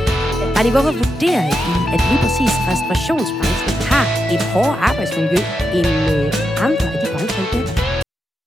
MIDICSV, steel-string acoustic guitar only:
0, 0, Header, 1, 2, 480
1, 0, Start_track
1, 0, Key_signature, 3, "major"
1, 0, Tempo, 480769
1, 74, Time_signature, 4, 2, 24, 8
1, 8013, End_track
2, 0, Start_track
2, 0, Title_t, "Steel-string acoustic guitar"
2, 0, Program_c, 0, 25
2, 68, Note_on_c, 0, 40, 80
2, 71, Note_on_c, 0, 47, 74
2, 75, Note_on_c, 0, 52, 90
2, 76, Note_on_c, 0, 57, 92
2, 84, Note_on_c, 0, 59, 89
2, 87, Note_on_c, 0, 64, 95
2, 409, Note_off_c, 0, 64, 0
2, 421, Note_on_c, 0, 64, 63
2, 423, Note_off_c, 0, 59, 0
2, 430, Note_off_c, 0, 40, 0
2, 432, Note_off_c, 0, 47, 0
2, 434, Note_off_c, 0, 52, 0
2, 434, Note_off_c, 0, 57, 0
2, 435, Note_on_c, 0, 59, 57
2, 447, Note_on_c, 0, 57, 58
2, 454, Note_on_c, 0, 52, 58
2, 536, Note_on_c, 0, 40, 77
2, 537, Note_off_c, 0, 52, 0
2, 540, Note_off_c, 0, 57, 0
2, 540, Note_on_c, 0, 47, 85
2, 546, Note_off_c, 0, 59, 0
2, 547, Note_off_c, 0, 64, 0
2, 549, Note_on_c, 0, 52, 81
2, 552, Note_on_c, 0, 57, 93
2, 558, Note_on_c, 0, 59, 99
2, 563, Note_on_c, 0, 64, 94
2, 772, Note_off_c, 0, 52, 0
2, 784, Note_off_c, 0, 40, 0
2, 784, Note_on_c, 0, 52, 60
2, 785, Note_off_c, 0, 57, 0
2, 786, Note_off_c, 0, 47, 0
2, 795, Note_off_c, 0, 59, 0
2, 797, Note_off_c, 0, 64, 0
2, 797, Note_on_c, 0, 57, 67
2, 805, Note_on_c, 0, 59, 71
2, 820, Note_on_c, 0, 64, 70
2, 889, Note_off_c, 0, 64, 0
2, 901, Note_on_c, 0, 64, 55
2, 907, Note_off_c, 0, 59, 0
2, 908, Note_off_c, 0, 52, 0
2, 914, Note_off_c, 0, 57, 0
2, 919, Note_on_c, 0, 59, 61
2, 928, Note_on_c, 0, 57, 51
2, 939, Note_on_c, 0, 52, 51
2, 1136, Note_off_c, 0, 64, 0
2, 1148, Note_on_c, 0, 64, 43
2, 1151, Note_off_c, 0, 59, 0
2, 1159, Note_off_c, 0, 57, 0
2, 1163, Note_on_c, 0, 59, 45
2, 1165, Note_off_c, 0, 52, 0
2, 1174, Note_on_c, 0, 57, 45
2, 1182, Note_on_c, 0, 52, 41
2, 1255, Note_off_c, 0, 52, 0
2, 1267, Note_on_c, 0, 52, 62
2, 1268, Note_off_c, 0, 57, 0
2, 1269, Note_off_c, 0, 64, 0
2, 1276, Note_off_c, 0, 59, 0
2, 1280, Note_on_c, 0, 57, 60
2, 1293, Note_on_c, 0, 59, 67
2, 1301, Note_on_c, 0, 64, 67
2, 1497, Note_on_c, 0, 40, 88
2, 1500, Note_off_c, 0, 52, 0
2, 1504, Note_off_c, 0, 57, 0
2, 1504, Note_on_c, 0, 47, 78
2, 1505, Note_off_c, 0, 59, 0
2, 1512, Note_off_c, 0, 64, 0
2, 1512, Note_on_c, 0, 52, 84
2, 1516, Note_on_c, 0, 57, 91
2, 1517, Note_on_c, 0, 59, 83
2, 1524, Note_on_c, 0, 64, 96
2, 1730, Note_off_c, 0, 52, 0
2, 1742, Note_on_c, 0, 52, 67
2, 1743, Note_off_c, 0, 40, 0
2, 1745, Note_off_c, 0, 57, 0
2, 1746, Note_off_c, 0, 47, 0
2, 1753, Note_off_c, 0, 59, 0
2, 1756, Note_off_c, 0, 64, 0
2, 1757, Note_on_c, 0, 57, 66
2, 1765, Note_on_c, 0, 59, 71
2, 1780, Note_on_c, 0, 64, 68
2, 1842, Note_off_c, 0, 64, 0
2, 1854, Note_on_c, 0, 64, 54
2, 1861, Note_off_c, 0, 59, 0
2, 1865, Note_off_c, 0, 52, 0
2, 1866, Note_off_c, 0, 57, 0
2, 1873, Note_on_c, 0, 59, 47
2, 1878, Note_on_c, 0, 57, 43
2, 1891, Note_on_c, 0, 52, 44
2, 1981, Note_off_c, 0, 64, 0
2, 1987, Note_off_c, 0, 52, 0
2, 1989, Note_on_c, 0, 40, 81
2, 1990, Note_off_c, 0, 57, 0
2, 1991, Note_off_c, 0, 59, 0
2, 1996, Note_on_c, 0, 47, 84
2, 1999, Note_on_c, 0, 52, 85
2, 2002, Note_on_c, 0, 57, 92
2, 2006, Note_on_c, 0, 59, 95
2, 2014, Note_on_c, 0, 64, 82
2, 2329, Note_off_c, 0, 64, 0
2, 2338, Note_off_c, 0, 59, 0
2, 2341, Note_on_c, 0, 64, 57
2, 2348, Note_off_c, 0, 40, 0
2, 2350, Note_off_c, 0, 57, 0
2, 2350, Note_on_c, 0, 59, 51
2, 2351, Note_off_c, 0, 47, 0
2, 2352, Note_off_c, 0, 52, 0
2, 2362, Note_on_c, 0, 57, 56
2, 2376, Note_on_c, 0, 52, 46
2, 2455, Note_on_c, 0, 40, 79
2, 2457, Note_off_c, 0, 52, 0
2, 2462, Note_on_c, 0, 47, 79
2, 2464, Note_off_c, 0, 57, 0
2, 2464, Note_off_c, 0, 64, 0
2, 2468, Note_off_c, 0, 59, 0
2, 2469, Note_on_c, 0, 52, 81
2, 2476, Note_on_c, 0, 57, 76
2, 2479, Note_on_c, 0, 59, 75
2, 2481, Note_on_c, 0, 64, 86
2, 2676, Note_off_c, 0, 52, 0
2, 2688, Note_on_c, 0, 52, 56
2, 2694, Note_off_c, 0, 57, 0
2, 2700, Note_off_c, 0, 40, 0
2, 2704, Note_off_c, 0, 47, 0
2, 2704, Note_off_c, 0, 59, 0
2, 2706, Note_on_c, 0, 57, 58
2, 2713, Note_off_c, 0, 64, 0
2, 2716, Note_on_c, 0, 59, 63
2, 2726, Note_on_c, 0, 64, 65
2, 2809, Note_off_c, 0, 64, 0
2, 2817, Note_off_c, 0, 52, 0
2, 2821, Note_on_c, 0, 64, 58
2, 2824, Note_off_c, 0, 59, 0
2, 2826, Note_off_c, 0, 57, 0
2, 2836, Note_on_c, 0, 59, 55
2, 2842, Note_on_c, 0, 57, 55
2, 2854, Note_on_c, 0, 52, 51
2, 3045, Note_off_c, 0, 64, 0
2, 3052, Note_off_c, 0, 59, 0
2, 3057, Note_on_c, 0, 64, 55
2, 3064, Note_on_c, 0, 59, 51
2, 3068, Note_off_c, 0, 57, 0
2, 3079, Note_off_c, 0, 52, 0
2, 3080, Note_on_c, 0, 57, 47
2, 3090, Note_on_c, 0, 52, 43
2, 3168, Note_off_c, 0, 52, 0
2, 3180, Note_on_c, 0, 52, 76
2, 3181, Note_off_c, 0, 57, 0
2, 3181, Note_off_c, 0, 64, 0
2, 3185, Note_off_c, 0, 59, 0
2, 3192, Note_on_c, 0, 57, 64
2, 3202, Note_on_c, 0, 59, 67
2, 3211, Note_on_c, 0, 64, 75
2, 3420, Note_off_c, 0, 52, 0
2, 3423, Note_on_c, 0, 40, 94
2, 3429, Note_off_c, 0, 57, 0
2, 3429, Note_off_c, 0, 59, 0
2, 3432, Note_on_c, 0, 47, 88
2, 3432, Note_on_c, 0, 52, 87
2, 3438, Note_off_c, 0, 64, 0
2, 3440, Note_on_c, 0, 57, 98
2, 3441, Note_on_c, 0, 59, 92
2, 3451, Note_on_c, 0, 64, 110
2, 3650, Note_off_c, 0, 52, 0
2, 3660, Note_off_c, 0, 57, 0
2, 3662, Note_on_c, 0, 52, 78
2, 3664, Note_off_c, 0, 40, 0
2, 3668, Note_off_c, 0, 47, 0
2, 3672, Note_on_c, 0, 57, 67
2, 3673, Note_off_c, 0, 59, 0
2, 3678, Note_off_c, 0, 64, 0
2, 3683, Note_on_c, 0, 59, 76
2, 3699, Note_on_c, 0, 64, 80
2, 3758, Note_off_c, 0, 64, 0
2, 3770, Note_on_c, 0, 64, 61
2, 3772, Note_off_c, 0, 59, 0
2, 3780, Note_off_c, 0, 57, 0
2, 3783, Note_off_c, 0, 52, 0
2, 3784, Note_on_c, 0, 59, 47
2, 3792, Note_on_c, 0, 57, 48
2, 3803, Note_on_c, 0, 52, 45
2, 3889, Note_off_c, 0, 52, 0
2, 3893, Note_off_c, 0, 57, 0
2, 3894, Note_on_c, 0, 45, 75
2, 3897, Note_off_c, 0, 64, 0
2, 3901, Note_on_c, 0, 52, 91
2, 3904, Note_off_c, 0, 59, 0
2, 3905, Note_on_c, 0, 57, 88
2, 3912, Note_on_c, 0, 61, 90
2, 3919, Note_on_c, 0, 66, 92
2, 4235, Note_off_c, 0, 66, 0
2, 4247, Note_on_c, 0, 66, 54
2, 4255, Note_off_c, 0, 61, 0
2, 4259, Note_off_c, 0, 45, 0
2, 4263, Note_off_c, 0, 52, 0
2, 4265, Note_off_c, 0, 57, 0
2, 4267, Note_on_c, 0, 61, 53
2, 4280, Note_on_c, 0, 57, 39
2, 4376, Note_off_c, 0, 66, 0
2, 4380, Note_off_c, 0, 57, 0
2, 4380, Note_on_c, 0, 45, 63
2, 4386, Note_off_c, 0, 61, 0
2, 4390, Note_on_c, 0, 52, 69
2, 4392, Note_on_c, 0, 57, 75
2, 4398, Note_on_c, 0, 61, 72
2, 4406, Note_on_c, 0, 66, 69
2, 4598, Note_off_c, 0, 52, 0
2, 4610, Note_on_c, 0, 52, 60
2, 4616, Note_off_c, 0, 57, 0
2, 4622, Note_off_c, 0, 45, 0
2, 4628, Note_off_c, 0, 61, 0
2, 4628, Note_on_c, 0, 57, 64
2, 4635, Note_off_c, 0, 66, 0
2, 4640, Note_on_c, 0, 61, 67
2, 4652, Note_on_c, 0, 66, 71
2, 4719, Note_off_c, 0, 66, 0
2, 4731, Note_on_c, 0, 66, 48
2, 4737, Note_off_c, 0, 52, 0
2, 4738, Note_off_c, 0, 61, 0
2, 4747, Note_off_c, 0, 57, 0
2, 4750, Note_on_c, 0, 61, 50
2, 4765, Note_on_c, 0, 57, 44
2, 4955, Note_off_c, 0, 66, 0
2, 4967, Note_on_c, 0, 66, 46
2, 4975, Note_off_c, 0, 61, 0
2, 4987, Note_on_c, 0, 61, 44
2, 4992, Note_off_c, 0, 57, 0
2, 5004, Note_on_c, 0, 57, 42
2, 5096, Note_off_c, 0, 57, 0
2, 5096, Note_off_c, 0, 66, 0
2, 5096, Note_on_c, 0, 52, 49
2, 5106, Note_off_c, 0, 61, 0
2, 5108, Note_on_c, 0, 57, 53
2, 5125, Note_on_c, 0, 61, 53
2, 5135, Note_on_c, 0, 66, 64
2, 5338, Note_off_c, 0, 52, 0
2, 5340, Note_off_c, 0, 57, 0
2, 5342, Note_on_c, 0, 45, 77
2, 5348, Note_off_c, 0, 61, 0
2, 5350, Note_on_c, 0, 52, 84
2, 5352, Note_on_c, 0, 57, 77
2, 5355, Note_off_c, 0, 66, 0
2, 5360, Note_on_c, 0, 61, 95
2, 5367, Note_on_c, 0, 66, 82
2, 5566, Note_off_c, 0, 52, 0
2, 5578, Note_on_c, 0, 52, 52
2, 5579, Note_off_c, 0, 57, 0
2, 5584, Note_off_c, 0, 45, 0
2, 5591, Note_on_c, 0, 57, 65
2, 5593, Note_off_c, 0, 61, 0
2, 5597, Note_off_c, 0, 66, 0
2, 5604, Note_on_c, 0, 61, 60
2, 5612, Note_on_c, 0, 66, 66
2, 5693, Note_off_c, 0, 66, 0
2, 5702, Note_off_c, 0, 52, 0
2, 5705, Note_on_c, 0, 66, 53
2, 5709, Note_off_c, 0, 57, 0
2, 5712, Note_off_c, 0, 61, 0
2, 5724, Note_on_c, 0, 61, 45
2, 5739, Note_on_c, 0, 57, 42
2, 5823, Note_on_c, 0, 45, 76
2, 5826, Note_off_c, 0, 66, 0
2, 5827, Note_off_c, 0, 57, 0
2, 5832, Note_off_c, 0, 61, 0
2, 5835, Note_on_c, 0, 52, 89
2, 5839, Note_on_c, 0, 57, 86
2, 5844, Note_on_c, 0, 61, 99
2, 5850, Note_on_c, 0, 66, 85
2, 6170, Note_off_c, 0, 66, 0
2, 6181, Note_on_c, 0, 66, 56
2, 6186, Note_off_c, 0, 45, 0
2, 6191, Note_off_c, 0, 61, 0
2, 6192, Note_off_c, 0, 52, 0
2, 6194, Note_off_c, 0, 57, 0
2, 6203, Note_on_c, 0, 61, 48
2, 6217, Note_on_c, 0, 57, 49
2, 6304, Note_on_c, 0, 45, 72
2, 6305, Note_off_c, 0, 66, 0
2, 6306, Note_off_c, 0, 57, 0
2, 6309, Note_on_c, 0, 52, 70
2, 6312, Note_off_c, 0, 61, 0
2, 6318, Note_on_c, 0, 57, 80
2, 6324, Note_on_c, 0, 61, 78
2, 6327, Note_on_c, 0, 66, 72
2, 6529, Note_off_c, 0, 52, 0
2, 6541, Note_on_c, 0, 52, 56
2, 6546, Note_off_c, 0, 57, 0
2, 6547, Note_off_c, 0, 45, 0
2, 6553, Note_off_c, 0, 61, 0
2, 6558, Note_off_c, 0, 66, 0
2, 6558, Note_on_c, 0, 57, 60
2, 6565, Note_on_c, 0, 61, 63
2, 6575, Note_on_c, 0, 66, 65
2, 6649, Note_off_c, 0, 66, 0
2, 6661, Note_on_c, 0, 66, 53
2, 6665, Note_off_c, 0, 52, 0
2, 6669, Note_off_c, 0, 61, 0
2, 6674, Note_off_c, 0, 57, 0
2, 6681, Note_on_c, 0, 61, 52
2, 6697, Note_on_c, 0, 57, 36
2, 6883, Note_off_c, 0, 66, 0
2, 6895, Note_on_c, 0, 66, 46
2, 6899, Note_off_c, 0, 61, 0
2, 6911, Note_on_c, 0, 61, 44
2, 6916, Note_off_c, 0, 57, 0
2, 6928, Note_on_c, 0, 57, 37
2, 7015, Note_on_c, 0, 52, 50
2, 7016, Note_off_c, 0, 57, 0
2, 7023, Note_off_c, 0, 66, 0
2, 7027, Note_off_c, 0, 61, 0
2, 7028, Note_on_c, 0, 57, 57
2, 7039, Note_on_c, 0, 61, 64
2, 7054, Note_on_c, 0, 66, 62
2, 7251, Note_off_c, 0, 52, 0
2, 7259, Note_on_c, 0, 45, 76
2, 7260, Note_off_c, 0, 57, 0
2, 7263, Note_on_c, 0, 52, 71
2, 7268, Note_off_c, 0, 61, 0
2, 7272, Note_on_c, 0, 57, 72
2, 7273, Note_off_c, 0, 66, 0
2, 7280, Note_on_c, 0, 61, 74
2, 7285, Note_on_c, 0, 66, 82
2, 7492, Note_off_c, 0, 52, 0
2, 7504, Note_on_c, 0, 52, 62
2, 7506, Note_off_c, 0, 45, 0
2, 7512, Note_off_c, 0, 57, 0
2, 7516, Note_off_c, 0, 61, 0
2, 7519, Note_off_c, 0, 66, 0
2, 7525, Note_on_c, 0, 57, 63
2, 7533, Note_on_c, 0, 61, 64
2, 7543, Note_on_c, 0, 66, 68
2, 7613, Note_off_c, 0, 66, 0
2, 7625, Note_on_c, 0, 66, 44
2, 7628, Note_off_c, 0, 52, 0
2, 7634, Note_off_c, 0, 61, 0
2, 7639, Note_off_c, 0, 57, 0
2, 7646, Note_on_c, 0, 61, 44
2, 7663, Note_on_c, 0, 57, 41
2, 7745, Note_on_c, 0, 40, 83
2, 7749, Note_off_c, 0, 66, 0
2, 7750, Note_off_c, 0, 57, 0
2, 7754, Note_on_c, 0, 47, 72
2, 7758, Note_on_c, 0, 52, 83
2, 7760, Note_off_c, 0, 61, 0
2, 7762, Note_on_c, 0, 57, 83
2, 7765, Note_on_c, 0, 59, 85
2, 7774, Note_on_c, 0, 64, 95
2, 8013, Note_off_c, 0, 40, 0
2, 8013, Note_off_c, 0, 47, 0
2, 8013, Note_off_c, 0, 52, 0
2, 8013, Note_off_c, 0, 57, 0
2, 8013, Note_off_c, 0, 59, 0
2, 8013, Note_off_c, 0, 64, 0
2, 8013, End_track
0, 0, End_of_file